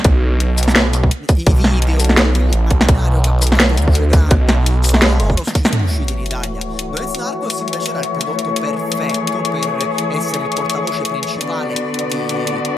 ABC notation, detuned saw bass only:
X:1
M:4/4
L:1/8
Q:"Swing 16ths" 1/4=169
K:F#m
V:1 name="Detuned saw bass" clef=bass
B,,,6 z2 | B,,,6 A,,, B,,, | B,,,4- B,,, D,,3 | B,,,4- B,,, F,,, z2 |
z8 | z8 | z8 | z8 |
z8 |]